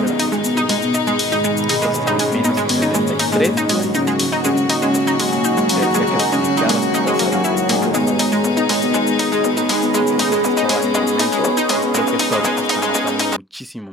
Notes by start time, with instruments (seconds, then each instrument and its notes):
Already playing: synth drone G#2 D#3, string section B2 D#3 G#3 D#4, soft synth lead B3, ambient pad C#4 G#4
0.07 shaker
0.19 synth arpeggio sound D#4, open hi-hat, shaker
0.32 synth arpeggio sound G#3, mid tom, shaker
0.44 soft synth lead B3, shaker
0.53 ambient pad D#5
0.57 synth arpeggio sound D#4, shaker
0.69 synth arpeggio sound G#3, open hi-hat, mid tom
0.76 ambient pad B5
0.82 soft synth lead B3, shaker
0.94 synth arpeggio sound D#4, mid tom, shaker
1.07 synth arpeggio sound G#3, shaker
1.19 open hi-hat, shaker
1.32 analog polysynth G#3 D#4 G#4, soft synth lead G#3, synth arpeggio sound D#4, mid tom, shaker
1.44 synth arpeggio sound G#3, shaker
1.57 shaker
1.69 analog polysynth G#3 D#4 G#4, synth arpeggio sound D#4, open hi-hat, shaker
1.82 synth arpeggio sound G#3, shaker
1.94 string section C#4, mid tom, shaker
2.07 synth arpeggio sound D#4, shaker
2.19 synth arpeggio sound G#3, open hi-hat, shaker
2.32 soft synth lead B3, mid tom, shaker
2.44 synth arpeggio sound D#4, shaker
2.57 synth arpeggio sound G#3, shaker
2.69 soft synth lead B3, open hi-hat, mid tom
2.82 synth arpeggio sound D#4, shaker
2.94 synth arpeggio sound G#3, soft synth lead A#3, mid tom, shaker
3.07 shaker
3.19 soft synth lead A#3, synth arpeggio sound D#4, open hi-hat, shaker
3.32 synth arpeggio sound G#3, analog polysynth G#3 D#4 G#4, shaker
3.44 shaker
3.57 synth arpeggio sound D#4, shaker
3.69 analog polysynth F#3 C#4 F#4, synth arpeggio sound G#3, open hi-hat, mid tom, shaker
3.82 shaker
3.94 string section C#3 F#3 A#3 F#4, soft synth lead C#4, synth arpeggio sound D#4, ambient pad F#4, mid tom, shaker
4.07 synth arpeggio sound G#3, shaker
4.19 ambient pad C#5, open hi-hat, shaker
4.32 synth arpeggio sound D#4, shaker
4.44 synth arpeggio sound G#3, soft synth lead C#4, shaker
4.57 ambient pad G#5, shaker
4.69 synth arpeggio sound D#4, open hi-hat, mid tom
4.82 synth arpeggio sound G#3, soft synth lead C#4, shaker
4.94 mid tom, shaker
5.07 synth arpeggio sound D#4, shaker
5.16 synth arpeggio sound G#3, ambient pad A#5, open hi-hat, shaker
5.32 analog polysynth F#3 C#4 F#4, soft synth lead A#3, mid tom, shaker
5.44 synth arpeggio sound D#4, shaker
5.57 synth arpeggio sound G#3, shaker
5.69 analog polysynth F#3 C#4 F#4, open hi-hat, mid tom, shaker
5.82 synth arpeggio sound D#4, shaker
5.94 synth arpeggio sound G#3, mid tom, shaker
6.07 shaker
6.19 synth arpeggio sound D#4, open hi-hat, shaker
6.32 synth arpeggio sound G#3, soft synth lead C#4, mid tom, shaker
6.44 shaker
6.57 synth arpeggio sound D#4, shaker
6.69 synth arpeggio sound G#3, soft synth lead A#3, open hi-hat, mid tom
6.82 shaker
6.94 soft synth lead G#3, synth arpeggio sound D#4, mid tom, shaker
7.07 synth arpeggio sound G#3, shaker
7.19 soft synth lead F#3, synth arpeggio sound A#3, open hi-hat, shaker
7.32 analog polysynth F#3 C#4 F#4, synth arpeggio sound A#3, shaker
7.44 synth arpeggio sound E4, shaker
7.57 shaker
7.69 analog polysynth G#3 D#4 G#4, synth arpeggio sound A#3, open hi-hat, mid tom, shaker
7.82 synth arpeggio sound D#3, shaker
7.94 string section B2 D#3 G#3 D#4, synth arpeggio sound G#3, soft synth lead B3, ambient pad G#4, mid tom, shaker
8.07 shaker
8.16 synth arpeggio sound D#4, ambient pad D#5, open hi-hat, mid tom, shaker
8.32 synth arpeggio sound G#3, shaker
8.44 soft synth lead B3, mid tom, shaker
8.57 synth arpeggio sound D#4, shaker
8.69 synth arpeggio sound G#3, open hi-hat, mid tom
8.82 soft synth lead B3, shaker
8.94 synth arpeggio sound G#3, soft synth lead B3, mid tom, shaker
9.07 shaker
9.19 synth arpeggio sound D#4, open hi-hat, mid tom, shaker
9.27 ambient pad B5
9.32 synth arpeggio sound G#3, analog polysynth G#3 D#4 G#4, shaker
9.44 soft synth lead B3, mid tom, shaker
9.57 synth arpeggio sound D#4, shaker
9.69 synth arpeggio sound G#3, analog polysynth G#3 D#4 G#4, open hi-hat, mid tom, shaker
9.82 soft synth lead B3, shaker
9.94 synth arpeggio sound G#3, soft synth lead B3, string section C#4, mid tom, shaker
10.07 shaker
10.19 synth arpeggio sound D#4, open hi-hat, mid tom, shaker
10.32 synth arpeggio sound G#3, shaker
10.44 soft synth lead B3, mid tom, shaker
10.57 synth arpeggio sound D#4, shaker
10.69 synth arpeggio sound G#3, open hi-hat, mid tom
10.82 soft synth lead B3, shaker
10.94 synth arpeggio sound G#3, soft synth lead B3, mid tom, shaker
11.07 shaker
11.19 synth arpeggio sound D#4, open hi-hat, mid tom, shaker
11.32 analog polysynth G#3 D#4 G#4, synth arpeggio sound G#3, shaker
11.44 soft synth lead B3, mid tom, shaker
11.57 synth arpeggio sound D#4, shaker
11.69 analog polysynth C#3 G#3 C#4, synth arpeggio sound G#3, open hi-hat, mid tom, shaker
11.82 soft synth lead B3, shaker
11.94 string section C#3 G#3 D#4, synth arpeggio sound G#3, soft synth lead B3, ambient pad C#4, mid tom, shaker
12.07 mid tom, shaker
12.19 synth arpeggio sound D#4, open hi-hat, mid tom, shaker
12.32 synth arpeggio sound G#3, mid tom, shaker
12.44 synth arpeggio sound G#3, soft synth lead B3, mid tom, shaker
12.57 mid tom, shaker
12.69 synth arpeggio sound D#4, open hi-hat, mid tom
12.82 synth arpeggio sound G#3, mid tom, shaker
12.94 synth arpeggio sound G#3, soft synth lead B3, mid tom, shaker
13.07 ambient pad E6, mid tom, shaker
13.19 synth arpeggio sound D#4, open hi-hat, mid tom, shaker
13.32 analog polysynth C#3 G#3 C#4, synth arpeggio sound G#3, mid tom, shaker